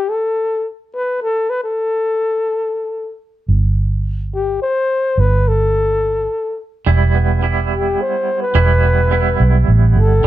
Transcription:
Already playing: flugelhorn G4
0.11 flugelhorn A4
0.95 flugelhorn B4
1.22 flugelhorn A4
1.50 flugelhorn B4
1.64 flugelhorn A4
3.48 fingered electric bass G1
4.34 flugelhorn G4
4.62 flugelhorn C5
5.18 fingered electric bass G1, flugelhorn B4
5.48 flugelhorn A4
6.86 fingered electric bass E1, clean electric guitar G3 E4
7.15 clean electric guitar B3
7.42 clean electric guitar G3 E4
7.73 flugelhorn G4
8.01 flugelhorn C5
8.42 flugelhorn B4
8.55 fingered electric bass E1, clean electric guitar G3 E4
8.83 clean electric guitar B3
9.11 clean electric guitar G3 B3 E4
9.40 fingered electric bass B1
9.68 fingered electric bass A1
9.96 fingered electric bass G1, flugelhorn A4

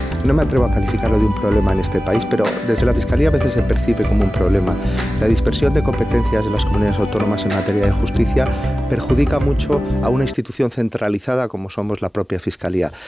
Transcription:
Already playing: analog synth pad C3 C4 D4 E4, synth keys G3 C4 D4 E4 G4 A4 C5 D5, clean electric guitar E4 G4
0.11 fingered electric bass E2, synth keys D5 G5
0.25 synth keys B4 E5, kick, open hi-hat, shaker
0.42 fingered electric bass D2, synth keys A4 D5, cross-stick, low bongo, shaker
0.55 fingered electric bass G1, synth keys F#3 G3 B3 D4 B4, analog synth pad B3 B4, flute G5, kick, low conga, shaker
0.88 clean electric guitar G4 B4, cross-stick, low conga, shaker
1.06 clean electric guitar B4 D5, flute B5, kick, low bongo, shaker
1.20 high bongo, shaker
1.51 fingered electric bass F#1, clean electric guitar G4 B4, flute A5, kick, open hi-hat, shaker
1.68 cross-stick, shaker
1.82 flute G5, low conga, shaker
2.13 synth keys F#3 G3 B3 D4 B4, clean electric guitar B4 D5, cross-stick, high bongo, low bongo, shaker
2.31 shaker
2.46 clean electric guitar B4 E5, flute D5, cross-stick, clap, high bongo, shaker
2.77 fingered electric bass E1, analog synth pad E3 B3 G4, synth keys G3 B3 D4 E4 B4, clean electric guitar B4 E5, kick, open hi-hat, shaker
2.95 low bongo, shaker
3.09 fingered electric bass E1, flute D5, kick, low conga, shaker
3.41 clean electric guitar B4 D5, cross-stick, low conga, shaker
3.58 fingered electric bass B1, clean electric guitar C5 E5, kick, low bongo, shaker
3.73 flute E5, high bongo, shaker
4.04 fingered electric bass A1, clean electric guitar B4 D5, kick, open hi-hat, shaker
4.21 cross-stick, shaker
4.35 fingered electric bass G1, clean electric guitar G4 B4, kick, low conga, shaker
4.66 synth keys G3 B3 D4 E4 B4, cross-stick, high bongo, low bongo, shaker
4.84 fingered electric bass B1, shaker
4.99 clean electric guitar G4 B4, cross-stick, clap, high bongo, shaker
5.16 fingered electric bass E1
5.30 kick, open hi-hat, shaker
5.47 fingered electric bass D2, low bongo, shaker
5.61 fingered electric bass G1, synth keys F#3 G3 B3 D4 B4, analog synth pad B3 D4 B4, flute G5, kick, low conga, shaker
5.93 clean electric guitar G4 B4, cross-stick, low conga, shaker
6.11 clean electric guitar B4 D5, flute B5, kick, low bongo, shaker
6.25 high bongo, shaker
6.57 fingered electric bass F#1, clean electric guitar G4 B4, flute A5, kick, open hi-hat, shaker
6.73 cross-stick, shaker
6.87 flute G5, low conga, shaker
7.07 flute F#5
7.19 synth keys G3 B3 D4 F#4 B4, clean electric guitar B4 D5, flute E5, cross-stick, high bongo, low bongo, shaker
7.37 shaker
7.51 clean electric guitar B4 E5, cross-stick, clap, high bongo, shaker
7.70 flute F#5
7.83 fingered electric bass G1, clean electric guitar C5 E5, flute G5, kick, open hi-hat, shaker
8.00 low bongo, shaker
8.13 fingered electric bass C2, analog synth pad C3 C4 E4, synth keys G3 C4 D4 E4 C5, kick, low conga, shaker
8.46 clean electric guitar B4 D5, cross-stick, low conga, shaker
8.64 fingered electric bass C2, clean electric guitar C5 E5, high bongo, low bongo, shaker
8.78 high bongo, shaker
9.09 fingered electric bass E2, clean electric guitar B4 D5, kick, open hi-hat, shaker
9.26 cross-stick, shaker
9.40 clean electric guitar G4 C5, kick, low conga, shaker
9.58 fingered electric bass D2
9.71 synth keys G3 C4 D4 E4 G4 A5, cross-stick, high bongo, low bongo, shaker
9.89 fingered electric bass C2, shaker
10.04 synth keys G5
10.21 synth keys E5

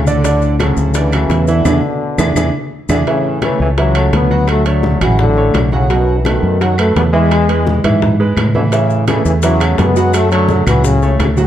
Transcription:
Already playing: fingered electric bass D2
0.07 trombone section A2 D3, grand piano D3 D4 D5, high bongo, high conga, maracas
0.24 grand piano D3 D4 D5, high bongo, high timbale, maracas
0.42 maracas
0.59 trombone section A2 C#3, grand piano F#3 F#4 A4, high bongo, high conga, high timbale, claves, maracas
0.77 fingered electric bass D2, maracas
0.94 trombone section C#3 E3, grand piano D3 D4 D5, high bongo, high conga, high timbale, maracas
1.12 grand piano F#3 F#4 A4, high timbale, claves, maracas
1.29 fingered electric bass E2, high bongo, low bongo, high conga, high timbale, maracas
1.48 trombone section B2 D3, grand piano E3 E4 E5, high conga, maracas
1.65 fingered electric bass E2, grand piano D4 E4 G#4, low bongo, high conga, high timbale, claves, maracas
2.18 fingered electric bass E2, grand piano D4 E4 G#4, low bongo, high conga, high timbale, claves, maracas
2.35 fingered electric bass E2, grand piano D4 E4 G#4, low bongo, high conga, high timbale, claves, maracas
2.89 fingered electric bass E2, trombone section B2 D3, grand piano D4 E4 G#4, low bongo, high conga, high timbale, claves, maracas
3.07 trombone section A2 C#3, grand piano E3 E4 E5, high bongo, high conga, high timbale
3.24 high conga
3.42 trombone section C#3 E3, grand piano A3 A4 C#5, high bongo, high conga, high timbale, claves
3.60 fingered electric bass C#2, trombone section C#3 E3
3.78 trombone section C#3 F#3, grand piano E3 E4 E5, high bongo, high conga, high timbale
3.95 grand piano A3 A4 C#5, high timbale, claves
4.13 fingered electric bass D2, trombone section F#3 B3, high bongo, low bongo, high conga, high timbale
4.31 grand piano F#3 F#4 F#5, high conga
4.47 trombone section F#3 A3, high bongo, high timbale, claves
4.66 trombone section D3 F#3, grand piano A3 A4 C#5, high bongo, high timbale
4.83 high bongo, high conga
5.01 fingered electric bass A1, trombone section C#3 E3, grand piano F#3 F#4 F#5, high conga, low conga, high timbale, claves
5.19 trombone section A2 D3, high bongo, high conga, low conga
5.37 grand piano A3 A4 C#5, high bongo, high conga
5.54 fingered electric bass B1, high bongo, low bongo, high conga, high timbale, low timbale, claves
5.72 trombone section A2 C#3, grand piano F#3 F#4 F#5, high bongo, high conga
5.90 trombone section F#2 B2, grand piano F#3 F#4 F#5, high bongo, high conga, high timbale
6.07 high conga
6.18 trombone section E3
6.25 trombone section B2 D#3, grand piano A3 A4 B4, high bongo, high conga, high timbale, claves
6.43 fingered electric bass F#2
6.61 trombone section D#3 F#3, grand piano F#3 F#4 F#5, high bongo, high conga, high timbale
6.78 trombone section F#3 A3, grand piano A3 A4 B4, high conga, high timbale, claves
6.96 fingered electric bass E2, trombone section F#3 B3, high bongo, low bongo, high conga, high timbale, low timbale
7.13 grand piano E3 E4 E5, trombone section E3 G#3, high conga
7.31 high bongo, high conga, high timbale, claves
7.49 grand piano G#3 G#4 B4, high bongo, high timbale
7.67 high bongo, high conga
7.84 fingered electric bass G#2, grand piano E3 E4 E5, high conga, low conga, high timbale, claves
8.02 high bongo, high conga, low conga
8.20 grand piano G#3 G#4 B4, high bongo, high conga
8.37 fingered electric bass A2, high bongo, low bongo, high conga, high timbale, claves
8.55 trombone section B2 D3, grand piano E3 E4 E5, high bongo, high conga
8.72 trombone section A2 C#3, grand piano E3 E4 E5, high bongo, high conga, high timbale, maracas
8.90 high conga, maracas
9.08 trombone section C#3 E3, grand piano A3 G#4 A4, high bongo, high conga, high timbale, claves, maracas
9.25 fingered electric bass E2, trombone section C#3 E3, maracas
9.42 trombone section C#3 F#3, grand piano E3 E4 E5, high bongo, high conga, high timbale, maracas
9.60 grand piano A3 G#4 A4, high timbale, claves, maracas
9.78 fingered electric bass F#2, trombone section G#3 B3, high bongo, low bongo, high conga, high timbale, low timbale, maracas
9.96 grand piano F#3 F#4 F#5, maracas
10.14 trombone section F#3 A3, high bongo, high timbale, claves, maracas
10.31 trombone section D3 F#3, grand piano A3 A4 C#5, high bongo, high conga, high timbale, maracas
10.48 high bongo, high conga, maracas
10.67 fingered electric bass C#2, trombone section C#3 E3, grand piano F#3 F#4 F#5, high conga, low conga, high timbale, claves, maracas
10.84 trombone section A2 C#3, high bongo, high conga, low conga, maracas
11.02 grand piano A3 A4 C#5, high bongo, high conga, maracas
11.19 fingered electric bass D2, trombone section A2 C#3, high bongo, low bongo, high conga, high timbale, low timbale, claves, maracas
11.37 trombone section A2 D3, grand piano F#3 F#4 F#5, high bongo, high conga, maracas

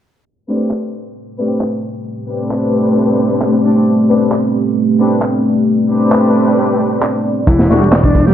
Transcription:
0.26 analog synth pad A3 C4 G4 B4 D5
0.48 string section A3 C4 D4 G4 B4
0.71 clap
1.38 string section A3 C4 D4 G4 B4
1.61 clap
2.29 string section A3 C4 D4 G4 B4
2.51 clap
3.42 clap
3.64 string section A3 C4 D4 G4 D5
4.09 string section A3 C4 D4 G4 B4
4.32 clap
4.99 string section A3 C4 D4 G4 B4
5.22 clap
5.90 string section A3 C4 D4 G4 B4
6.12 clap
7.02 clap
7.47 picked electric bass E1, transistor combo organ E3, analog synth pad E4 E5 F#5 A5, kick, closed hi-hat
7.59 snare
7.70 picked electric bass E1, string section E3 G3 A3 D4 F#4, snare, closed hi-hat
7.81 picked electric bass E1, transistor combo organ G3
7.91 snare, clap, closed hi-hat
8.04 transistor combo organ D4, kick
8.15 kick, closed hi-hat
8.27 transistor combo organ G3, snare

